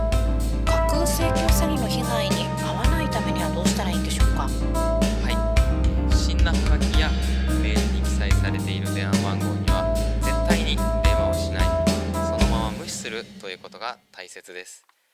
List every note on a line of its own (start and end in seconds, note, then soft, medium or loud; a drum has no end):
0.00 0.16 D3 medium
0.00 0.17 G3 medium
0.00 0.12 C4 medium
0.00 0.17 C4 medium
0.00 0.17 D4 loud
0.00 0.67 E4 medium
0.12 1.45 A1 medium
0.12 1.49 C4 medium
0.12 kick medium
0.12 closed hi-hat medium
0.26 0.51 D3 medium
0.26 0.51 G3 medium
0.26 0.51 C4 medium
0.26 0.51 E4 medium
0.40 closed hi-hat medium
0.52 1.48 D3 medium
0.52 1.49 G3 medium
0.52 1.49 C4 medium
0.52 1.49 E4 medium
0.66 1.21 E4 medium
0.66 0.94 E5 loud
0.66 0.94 B5 loud
0.66 kick medium
0.66 closed hi-hat medium
0.92 1.20 D5 loud
0.92 1.20 A5 loud
0.92 high tom medium
1.08 snare soft
1.21 2.10 E4 medium
1.21 1.49 C5 medium
1.21 1.49 G5 medium
1.21 mid tom medium
1.35 snare medium
1.47 2.81 C2 loud
1.47 2.84 C4 medium
1.47 1.76 D5 loud
1.47 1.76 A5 loud
1.47 kick loud
1.47 closed hi-hat medium
1.61 1.87 C3 medium
1.61 1.87 F3 medium
1.61 1.88 A#3 medium
1.61 1.87 D#4 medium
1.74 2.01 C5 medium
1.74 2.01 G5 medium
1.74 closed hi-hat medium
1.89 2.89 C3 medium
1.89 2.89 F3 medium
1.89 2.90 A#3 medium
1.89 2.90 D#4 medium
2.02 2.57 D#4 medium
2.02 2.31 D5 medium
2.02 2.31 A5 medium
2.02 closed hi-hat medium
2.29 2.83 D#5 medium
2.29 2.83 A#5 medium
2.29 snare medium
2.29 closed hi-hat medium
2.57 3.38 D#4 medium
2.57 snare soft
2.57 closed hi-hat medium
2.84 4.17 C2 medium
2.84 4.19 C4 medium
2.84 3.89 D#5 medium
2.84 3.89 A#5 medium
2.84 kick medium
2.84 closed hi-hat medium
2.97 3.23 C3 medium
2.97 3.23 F3 medium
2.97 3.24 A#3 medium
2.97 3.24 C4 medium
3.11 snare soft
3.11 closed hi-hat medium
3.24 4.21 C3 medium
3.24 4.21 F3 medium
3.24 4.21 A#3 medium
3.24 4.21 D#4 medium
3.38 3.92 D#4 medium
3.38 closed hi-hat medium
3.65 snare loud
3.65 closed hi-hat medium
3.92 4.80 D#4 medium
3.92 snare soft
3.92 closed hi-hat medium
4.19 5.53 A1 loud
4.19 5.56 C4 medium
4.19 kick medium
4.19 closed hi-hat medium
4.33 4.59 D3 medium
4.33 4.59 G3 medium
4.33 4.60 C4 medium
4.33 4.60 E4 medium
4.48 closed hi-hat medium
4.60 5.57 D3 loud
4.60 5.57 G3 medium
4.60 5.57 C4 medium
4.60 5.58 E4 loud
4.74 5.29 E4 medium
4.74 closed hi-hat medium
5.02 snare loud
5.02 closed hi-hat medium
5.29 6.17 E4 medium
5.29 closed hi-hat medium
5.56 6.90 C2 medium
5.56 8.56 C4 medium
5.56 kick loud
5.56 closed hi-hat medium
5.70 5.95 C3 medium
5.70 5.95 F3 medium
5.70 5.96 A#3 medium
5.70 5.96 D#4 medium
5.84 kick medium
5.96 6.91 C3 medium
5.96 6.92 F3 medium
5.96 6.93 A#3 medium
5.96 6.94 D4 loud
6.11 6.65 D#4 medium
6.11 kick medium
6.39 kick medium
6.53 snare medium
6.66 7.47 D#4 medium
6.66 kick medium
6.81 snare medium
6.92 7.20 C2 medium
6.92 7.43 C3 medium
6.92 7.44 F3 medium
6.92 7.44 A#3 medium
6.92 7.44 D#4 medium
6.92 8.30 F4 medium
6.92 kick medium
6.92 crash medium
7.22 8.27 C2 medium
7.22 snare soft
7.22 closed hi-hat medium
7.48 8.36 C3 medium
7.48 8.36 F3 medium
7.48 8.37 A#3 medium
7.48 8.03 D#4 medium
7.48 8.37 D#4 medium
7.48 closed hi-hat soft
7.76 snare loud
7.76 closed hi-hat medium
8.03 8.86 D#4 medium
8.03 snare soft
8.03 closed hi-hat medium
8.30 9.64 G2 medium
8.30 9.74 F4 medium
8.30 kick loud
8.30 closed hi-hat medium
8.45 9.07 C3 medium
8.45 9.08 F3 medium
8.45 9.08 A#3 medium
8.45 9.08 D#4 loud
8.59 closed hi-hat soft
8.85 9.40 D#4 medium
8.85 closed hi-hat medium
9.13 9.63 C3 medium
9.13 9.63 F3 medium
9.13 9.64 A#3 medium
9.13 9.64 F4 loud
9.13 snare loud
9.13 closed hi-hat medium
9.40 9.74 D#4 medium
9.40 closed hi-hat medium
9.67 9.94 A1 medium
9.67 10.17 D3 medium
9.67 10.18 G3 medium
9.67 10.18 C4 medium
9.67 10.22 E4 medium
9.67 10.18 E4 medium
9.67 kick loud
9.67 closed hi-hat medium
9.95 11.01 A1 medium
9.95 snare soft
9.95 closed hi-hat medium
10.21 11.09 D3 medium
10.21 11.10 G3 medium
10.21 11.10 C4 medium
10.21 10.77 E4 medium
10.21 11.10 E4 medium
10.21 closed hi-hat medium
10.50 snare loud
10.50 closed hi-hat medium
10.77 11.04 E4 medium
10.77 closed hi-hat medium
11.04 12.38 E2 medium
11.04 11.52 E4 medium
11.04 kick loud
11.04 closed hi-hat medium
11.18 11.81 D3 medium
11.18 11.81 G3 medium
11.18 11.81 C4 medium
11.18 11.81 E4 loud
11.33 closed hi-hat medium
11.59 12.07 E4 medium
11.59 kick medium
11.59 snare soft
11.59 closed hi-hat medium
11.86 12.37 D3 loud
11.86 12.37 G3 medium
11.86 12.37 C4 medium
11.86 12.37 G4 loud
11.86 snare loud
11.86 closed hi-hat medium
12.14 12.38 E4 medium
12.14 closed hi-hat medium
12.41 12.67 C2 medium
12.41 12.67 C3 medium
12.41 12.67 F3 medium
12.41 12.67 A#3 medium
12.41 12.67 C4 medium
12.41 12.67 D#4 medium
12.41 kick loud
12.41 snare medium
12.41 open hi-hat medium